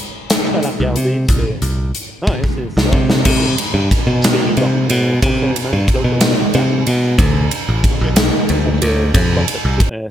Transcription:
0.30 snare loud
0.30 closed hi-hat loud
0.63 closed hi-hat medium
0.80 0.94 C2 medium
0.96 1.25 C3 medium
0.96 closed hi-hat medium
1.28 1.43 C2 medium
1.28 kick loud
1.28 closed hi-hat medium
1.62 1.91 C2 medium
1.62 closed hi-hat medium
1.95 closed hi-hat medium
2.27 kick medium
2.44 kick medium
2.77 2.91 C2 medium
2.77 snare medium
2.93 3.21 C3 medium
2.93 kick medium
3.10 snare medium
3.25 3.54 C3 loud
3.25 kick loud
3.25 crash loud
3.58 ride medium
3.74 3.89 G2 medium
3.91 kick medium
3.91 ride medium
4.07 4.36 B2 medium
4.24 snare loud
4.24 ride loud
4.57 4.86 C3 loud
4.57 ride medium
4.90 5.19 B2 loud
4.90 ride medium
5.22 5.51 C3 loud
5.22 kick loud
5.22 ride loud
5.56 ride medium
5.73 5.87 G2 loud
5.88 kick medium
5.88 ride medium
6.04 6.33 B2 medium
6.21 snare loud
6.21 ride loud
6.54 6.83 C3 loud
6.54 ride medium
6.87 7.15 B2 loud
6.87 ride medium
7.18 7.47 D2 loud
7.18 kick loud
7.18 ride loud
7.51 ride medium
7.69 7.83 A1 loud
7.84 kick medium
7.84 ride medium
8.01 8.30 B1 loud
8.16 snare loud
8.16 ride loud
8.49 8.78 D2 loud
8.49 ride medium
8.82 9.11 D2 loud
8.82 ride medium
9.14 9.43 F2 loud
9.14 kick loud
9.14 ride loud
9.48 ride loud
9.65 9.79 C2 loud
9.80 kick medium
9.80 ride medium

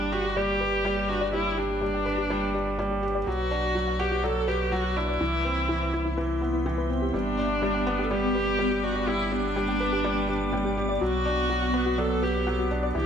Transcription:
0.00 3.25 G1 medium
0.00 0.37 G3 medium
0.00 0.14 D4 medium
0.00 1.09 D4 medium
0.00 5.16 B4 medium
0.00 0.07 G5 medium
0.00 3.23 D6 medium
0.12 0.38 F#4 medium
0.12 0.35 G4 medium
0.24 0.28 G4 medium
0.36 0.60 G3 medium
0.36 1.10 G4 medium
0.36 0.43 D5 medium
0.61 0.65 G4 medium
0.61 0.84 B4 medium
0.85 1.08 G3 medium
0.85 0.94 G5 medium
0.97 1.03 G4 medium
1.09 1.23 D4 medium
1.09 1.33 F#4 medium
1.21 1.25 D5 medium
1.33 1.56 G3 medium
1.33 1.59 E4 medium
1.33 1.40 G4 medium
1.33 5.17 F#5 medium
1.57 3.03 D4 medium
1.57 1.81 G4 medium
1.57 1.61 D5 medium
1.81 2.05 G3 medium
1.81 1.88 G4 medium
1.94 2.00 G5 medium
2.06 2.29 B4 medium
2.18 2.22 G4 medium
2.30 2.53 G3 medium
2.30 2.36 D5 loud
2.54 2.77 D4 medium
2.54 2.58 G4 medium
2.79 3.02 G3 medium
2.79 2.88 G5 medium
2.91 2.97 G4 medium
3.03 3.17 G4 medium
3.15 3.19 D5 loud
3.27 5.18 B1 medium
3.27 3.50 F#3 medium
3.27 3.33 F#4 medium
3.27 4.01 F#4 medium
3.27 5.19 D6 medium
3.51 3.74 D4 medium
3.51 3.55 D5 medium
3.75 3.98 F#3 medium
3.75 3.82 F#4 medium
3.87 3.94 F#5 medium
3.99 4.22 F#4 medium
3.99 4.25 G4 medium
4.12 4.15 F#4 medium
4.24 4.47 F#3 medium
4.24 4.50 A4 medium
4.24 4.30 D5 medium
4.48 4.52 F#4 medium
4.48 4.73 G4 medium
4.48 4.71 B4 medium
4.72 4.95 F#3 medium
4.72 4.98 F#4 medium
4.72 4.82 F#5 medium
4.84 4.90 F#4 medium
4.96 5.10 D4 medium
4.96 6.42 E4 medium
5.08 5.12 D5 medium
5.20 7.12 C2 medium
5.20 5.44 E3 medium
5.20 12.91 B3 medium
5.20 5.27 E4 medium
5.20 7.12 E5 medium
5.20 7.12 C6 medium
5.45 5.68 C4 medium
5.45 5.49 B4 medium
5.69 5.92 E3 medium
5.69 5.75 E4 medium
5.81 5.87 C5 medium
5.93 6.16 E4 medium
6.05 6.09 E4 medium
6.17 6.40 E3 medium
6.17 6.24 B4 medium
6.41 6.65 B3 medium
6.41 6.45 E4 medium
6.53 6.60 E4 medium
6.66 6.89 E3 medium
6.66 6.72 G5 medium
6.78 6.87 B4 medium
6.90 7.04 C4 medium
7.02 7.11 G4 medium
7.14 10.99 G1 medium
7.14 7.37 G3 medium
7.14 8.05 D4 medium
7.14 7.20 G4 medium
7.14 10.97 G5 medium
7.14 12.91 D6 medium
7.38 7.61 D4 medium
7.38 7.42 D5 medium
7.62 7.85 G3 medium
7.62 7.69 G4 medium
7.74 7.81 G5 medium
7.87 8.00 B3 medium
7.99 8.03 G4 medium
8.04 8.13 A4 medium
8.11 8.34 G3 medium
8.11 8.85 G4 medium
8.11 8.17 D5 medium
8.35 8.39 G4 medium
8.35 8.58 B4 medium
8.59 8.82 G3 medium
8.59 8.69 G5 medium
8.71 8.78 G4 medium
8.83 8.97 D4 medium
8.83 9.10 F#4 medium
8.95 8.99 D5 medium
9.07 9.30 G3 medium
9.07 9.33 E4 medium
9.07 9.14 G4 medium
9.32 10.77 D4 medium
9.32 9.55 G4 medium
9.32 9.36 D5 medium
9.56 9.79 G3 medium
9.56 9.62 G4 medium
9.68 9.74 G5 medium
9.80 10.03 B4 medium
9.92 9.96 G4 medium
10.04 10.27 G3 medium
10.04 10.11 D5 medium
10.28 10.52 D4 medium
10.28 10.32 G4 medium
10.53 10.76 G3 medium
10.53 10.62 G5 medium
10.65 10.71 G4 medium
10.77 10.91 G4 medium
10.89 10.93 D5 loud
11.01 12.92 B1 medium
11.01 11.24 F#3 medium
11.01 12.00 F#4 medium
11.01 11.08 F#4 medium
11.01 12.93 F#5 medium
11.25 11.49 D4 medium
11.25 11.29 D5 medium
11.50 11.73 F#3 medium
11.50 11.56 F#4 medium
11.62 11.68 F#5 medium
11.74 11.88 B3 medium
11.86 11.90 F#4 medium
11.98 12.21 F#3 medium
11.98 12.24 A4 medium
11.98 12.04 D5 medium
12.22 12.26 F#4 medium
12.22 12.71 G4 medium
12.22 12.45 B4 medium
12.47 12.70 F#3 medium
12.47 12.56 F#5 medium
12.59 12.65 F#4 medium
12.71 12.85 D4 medium
12.83 12.87 D5 loud
12.95 13.05 C2 medium
12.95 13.05 E3 medium
12.95 13.01 E4 medium
12.95 13.05 G4 medium
12.95 13.05 E6 medium

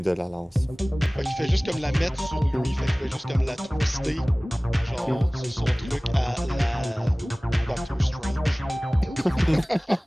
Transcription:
0.56 0.66 C3 medium
0.56 kick loud
0.68 0.74 C3 medium
0.79 1.11 C2 loud
0.79 0.86 G3 medium
0.79 open hi-hat medium
0.92 1.04 D#3 medium
1.02 1.07 C3 medium
1.02 kick loud
1.02 clap loud
1.15 1.24 C2 medium
1.15 1.27 C#3 loud
1.25 1.33 C3 medium
1.25 1.46 G5 medium
1.25 open hi-hat loud
1.38 1.47 C3 medium
1.49 1.63 C2 medium
1.49 1.59 C2 medium
1.49 kick loud
1.61 1.70 D#4 medium
1.72 1.76 C3 loud
1.72 open hi-hat loud
1.85 2.03 C2 medium
1.85 1.93 C3 medium
1.95 2.06 C3 medium
1.95 kick loud
1.95 clap loud
2.08 2.26 G1 medium
2.08 2.14 C3 medium
2.18 2.25 G3 medium
2.18 2.54 A#5 medium
2.18 open hi-hat loud
2.31 2.40 C2 medium
2.31 2.43 D#3 medium
2.42 2.46 C3 medium
2.42 kick loud
2.54 2.67 C#3 loud
2.65 2.97 C2 loud
2.65 2.72 C3 medium
2.65 open hi-hat loud
2.77 2.87 C3 medium
2.77 clap soft
2.88 3.02 C2 medium
2.88 kick loud
2.88 clap loud
3.01 3.10 C2 loud
3.01 3.10 D#4 medium
3.11 3.16 C3 loud
3.11 open hi-hat loud
3.24 3.33 C3 medium
3.35 3.45 C2 medium
3.35 3.45 C3 medium
3.35 kick loud
3.47 3.53 C3 medium
3.47 open hi-hat medium
3.58 3.65 G3 medium
3.58 open hi-hat loud
3.71 3.89 C2 medium
3.71 3.83 D#3 medium
3.81 3.86 C3 medium
3.81 kick loud
3.81 clap loud
3.94 4.12 G1 medium
3.94 4.06 C#3 loud
4.04 4.11 C3 medium
4.04 open hi-hat loud
4.17 4.26 C2 medium
4.17 4.26 C3 medium
4.28 4.42 A#1 medium
4.28 kick loud
4.40 4.49 C#4 medium
4.51 4.83 A#1 loud
4.51 4.55 A#2 loud
4.51 open hi-hat loud
4.64 4.73 A#2 medium
4.74 4.85 A#2 medium
4.74 kick loud
4.74 clap loud
4.87 4.96 A#1 medium
4.87 4.93 A#2 medium
4.98 5.05 F3 medium
4.98 open hi-hat loud
5.10 5.23 C#3 medium
5.21 5.31 A#1 medium
5.21 5.25 A#2 medium
5.21 kick loud
5.33 5.46 C3 loud
5.44 5.51 A#2 medium
5.44 open hi-hat loud
5.57 5.75 A#1 medium
5.57 5.66 A#2 medium
5.67 5.81 A#1 medium
5.67 kick loud
5.67 clap loud
5.80 5.99 F1 medium
5.80 5.89 C#4 medium
5.91 5.95 A#2 loud
5.91 open hi-hat loud
6.03 6.12 A#1 medium
6.03 6.12 A#2 medium
6.14 6.24 A#2 medium
6.14 kick loud
6.26 6.32 A#2 medium
6.37 6.69 A#1 loud
6.37 6.44 F3 medium
6.37 open hi-hat loud
6.50 6.62 C#3 medium
6.50 clap soft
6.60 6.65 A#2 medium
6.60 kick loud
6.60 clap loud
6.73 6.82 A#1 medium
6.73 6.85 C3 loud
6.84 6.91 A#2 medium
6.84 open hi-hat loud
6.96 7.05 A#2 medium
7.07 7.21 A#1 medium
7.07 7.17 A#1 medium
7.07 kick loud
7.19 7.28 C#4 medium
7.19 open hi-hat medium
7.30 7.34 A#2 loud
7.30 open hi-hat loud
7.43 7.61 A#1 medium
7.43 7.52 A#2 medium
7.53 7.64 A#2 medium
7.53 kick loud
7.53 clap loud
7.66 7.85 F1 medium
7.66 7.72 A#2 medium
7.77 7.84 F3 medium
7.77 open hi-hat loud
7.89 7.98 A#1 medium
7.89 7.93 C#3 medium
8.00 8.10 C3 medium
8.00 kick loud
8.12 8.18 C3 medium
8.23 8.55 C2 loud
8.23 8.30 G3 medium
8.23 open hi-hat loud
8.36 8.48 D#3 medium
8.46 8.51 C3 medium
8.46 kick loud
8.46 clap loud
8.59 8.68 C2 medium
8.59 8.71 C#3 loud
8.70 8.77 C3 medium
8.70 8.90 G5 medium
8.70 open hi-hat loud
8.82 8.91 C3 medium
8.93 9.07 C2 medium
8.93 9.03 C2 medium
8.93 kick loud
9.05 9.14 D#4 medium
9.16 9.20 C3 loud
9.16 open hi-hat loud
9.29 9.47 C2 medium
9.29 9.38 C3 medium
9.39 9.50 C3 medium
9.39 kick loud
9.39 clap loud
9.52 9.65 G1 loud
9.52 9.58 C3 medium

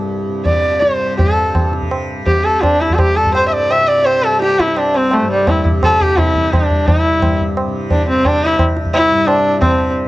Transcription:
0.00 2.71 C2 medium
0.00 1.20 G2 medium
0.00 0.28 C3 medium
0.28 0.80 C3 medium
0.45 0.82 D5 medium
0.45 tabla tin medium
0.45 tabla ge medium
0.80 1.70 C3 medium
0.80 1.16 C5 medium
0.80 tabla te medium
1.17 3.22 G2 medium
1.17 1.68 A4 medium
1.17 tabla tin loud
1.17 tabla ge loud
1.55 tabla na medium
1.55 tabla ge medium
1.70 2.21 C3 medium
1.70 tabla te medium
1.82 tabla ge medium
1.91 tabla na medium
2.21 3.73 C3 medium
2.27 2.46 G4 medium
2.27 tabla tin medium
2.27 tabla ge medium
2.45 2.64 A4 medium
2.63 2.82 D4 loud
2.63 tabla na medium
2.63 tabla ge medium
2.72 4.71 C2 medium
2.81 2.96 E4 medium
2.81 tabla te medium
2.90 tabla ge medium
2.95 3.00 A4 medium
2.99 3.18 G4 loud
2.99 tabla na medium
2.99 tabla ge medium
3.16 3.34 A4 loud
3.16 tabla te medium
3.22 5.21 G2 medium
3.22 tabla ge medium
3.34 3.47 C5 loud
3.34 tabla na medium
3.48 3.54 E5 medium
3.53 3.72 D5 loud
3.71 4.22 C3 medium
3.71 3.89 E5 loud
3.71 tabla na medium
3.88 4.07 D5 loud
4.05 4.25 C5 loud
4.05 tabla na medium
4.22 5.71 C3 medium
4.22 4.41 A4 loud
4.41 4.61 G4 loud
4.41 tabla te medium
4.50 tabla te medium
4.60 4.79 E4 loud
4.60 tabla ke medium
4.68 6.68 C2 medium
4.68 tabla te medium
4.76 4.98 D4 medium
4.76 tabla na medium
4.94 5.15 C4 loud
4.94 tabla na medium
5.11 5.30 A3 medium
5.11 tabla na medium
5.22 7.18 G2 medium
5.30 5.50 G3 medium
5.47 5.66 E4 medium
5.47 tabla na medium
5.47 tabla ge medium
5.65 tabla ge medium
5.71 6.20 C3 medium
5.83 6.03 A4 loud
5.83 tabla na medium
5.83 tabla ge medium
6.01 6.20 G4 loud
6.01 tabla ge medium
6.18 7.66 C3 medium
6.18 6.54 E4 medium
6.18 tabla na medium
6.18 tabla ge medium
6.35 tabla ge medium
6.52 6.89 D4 medium
6.52 tabla na medium
6.52 tabla ge medium
6.69 8.63 C2 medium
6.69 tabla ge medium
6.87 7.39 E4 medium
6.87 tabla tin loud
6.87 tabla ge loud
7.18 9.10 G2 medium
7.22 tabla na medium
7.22 tabla ge medium
7.40 tabla ge medium
7.57 tabla na medium
7.66 8.14 C3 medium
7.91 8.07 D4 medium
7.91 tabla tin medium
7.91 tabla ge medium
8.09 8.28 C4 medium
8.14 9.59 C3 medium
8.25 8.46 D4 loud
8.25 tabla na medium
8.25 tabla ge medium
8.44 8.60 E4 loud
8.59 10.07 C2 medium
8.59 tabla na medium
8.59 tabla ge medium
8.77 tabla te medium
8.85 tabla ge medium
8.94 9.29 E4 loud
8.94 tabla na medium
9.11 10.07 G2 medium
9.27 9.60 D4 loud
9.27 tabla na medium
9.59 10.07 C3 medium
9.59 9.93 C4 medium
9.59 tabla na loud
9.59 tabla ge medium

